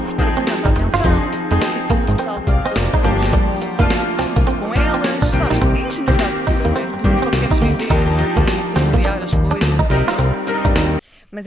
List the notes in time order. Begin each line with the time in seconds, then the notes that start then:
Already playing: F3 C4 D#4 G#4
0.08 muted clean electric guitar stroke
0.18 F3 C4 D#4 G#4, kick, closed hi-hat
0.37 C4, closed hi-hat
0.47 snare, closed hi-hat, cowbell
0.65 G#1 D#4, kick
0.76 F1, muted clean electric guitar stroke, closed hi-hat
0.94 G1 F4, snare, closed hi-hat
1.04 F1 F3 C4 D#4 G#4, kick, closed hi-hat, cowbell
1.33 muted clean electric guitar stroke, closed hi-hat
1.50 F1 F3 G#3 C4 D#4 G#4, closed hi-hat
1.61 muted clean electric guitar stroke, snare, closed hi-hat, cowbell
1.90 G#1 A#3, kick, closed hi-hat
2.07 G#1 G#3, closed hi-hat
2.18 C4, closed hi-hat, cowbell
2.37 C2, muted clean electric guitar stroke
2.47 C2 D5 F5, kick, closed hi-hat
2.65 C4 C5 D#5, closed hi-hat
2.75 F1 A#4 D5, muted clean electric guitar stroke, snare, closed hi-hat, cowbell
2.93 D#4 G#4 C5, kick
3.03 G1 F3 A#3 D4 G4, closed hi-hat
3.22 snare, closed hi-hat
3.33 G3, kick, closed hi-hat, cowbell
3.62 muted clean electric guitar stroke, closed hi-hat
3.79 F1 F3 A3 A#3 D4 F4, kick, closed hi-hat
3.86 A#3
3.90 muted clean electric guitar stroke, snare, closed hi-hat, cowbell
4.19 C2 C4, snare, closed hi-hat
4.36 C2 A#3, kick, closed hi-hat
4.47 C4, closed hi-hat, cowbell
4.65 muted clean electric guitar stroke
4.75 F3 A#3 D4 F4, kick, closed hi-hat
4.94 C4, closed hi-hat
5.04 snare, closed hi-hat, cowbell
5.22 A#1 D4, kick
5.32 C2 D#3 A#3 C4 G4, muted clean electric guitar stroke, closed hi-hat
5.50 A#1 D#4, snare, closed hi-hat
5.61 C2 C4, kick, closed hi-hat, cowbell
5.90 muted clean electric guitar stroke, closed hi-hat
6.07 C2 D#3 A#3 C4 G4, kick, closed hi-hat
6.19 muted clean electric guitar stroke, snare, closed hi-hat, cowbell
6.47 D#2 D#4, kick, open hi-hat
6.65 D#2 A#3, closed hi-hat
6.76 C4, closed hi-hat, cowbell
6.94 G2, muted clean electric guitar stroke
7.04 G2 D#3 A#3 C4 G4, kick, closed hi-hat
7.22 C4, closed hi-hat
7.33 C2, muted clean electric guitar stroke, snare, closed hi-hat, cowbell
7.51 D#4, kick
7.62 D2 A#3, open hi-hat
7.79 snare, closed hi-hat
7.90 D#2 F3 D4 D#4 G4, kick, closed hi-hat, crash, cowbell
8.18 F3 D4 D#4 G4, muted clean electric guitar stroke, closed hi-hat
8.37 D2 A#3, kick, closed hi-hat
8.47 muted clean electric guitar stroke, snare, closed hi-hat, cowbell
8.76 D2 C4, snare, open hi-hat
8.93 A#3, kick, closed hi-hat
9.04 D4, closed hi-hat, cowbell
9.22 muted clean electric guitar stroke
9.33 D#2, kick, closed hi-hat
9.51 D4, closed hi-hat
9.61 D2, snare, closed hi-hat, cowbell
9.79 D#4, kick
9.90 C2 G3 C4 D#4 A#4, muted clean electric guitar stroke, open hi-hat
10.08 F4, snare, closed hi-hat
10.18 C2 C4, closed hi-hat, cowbell
10.47 G3 C4 D4 A#4, muted clean electric guitar stroke, closed hi-hat
10.54 D#4
10.65 G2 D#4, kick, closed hi-hat
10.76 D#2, muted clean electric guitar stroke, snare, closed hi-hat, cowbell